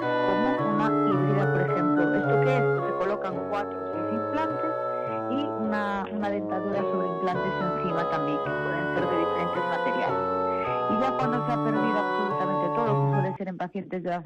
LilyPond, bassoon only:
\new Staff \with { instrumentName = "Bassoon" } { \clef bass \time 3/4 \key fis \minor \tempo 4 = 54 b,8 d8 cis8 d8 cis8 cis,8 | fis,8 gis,8 b,8 a,8 fis,8 gis,8 | fis,8 d,8 cis,8 d,8 eis,8 eis8 | fis,8 b,8 d8 fis8 d8 cis8 | }